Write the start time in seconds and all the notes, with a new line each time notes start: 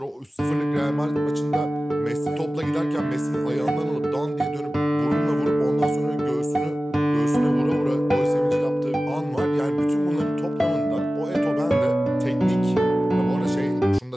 0.39 D3
0.76 A3
1.16 A4
1.53 F#5
1.90 A4
2.26 F#5
2.62 D3
2.98 A3
3.34 A4
3.68 F#5
4.04 A4
4.40 F#5
4.74 D3
5.11 A3
5.46 A4
5.82 F#5
6.19 A4
6.55 F#5
6.94 D3
7.34 B3
7.71 B4
8.10 B4 G5
8.52 B4
8.94 G5
9.38 D3 A4
9.78 D4
10.20 A3
10.60 D4 E5
10.98 A3
11.35 D4 D5
11.71 B2 C#5
12.06 D4
12.41 F#3
12.76 D4 A4
13.10 F#3
13.45 D4
13.82 G2 G4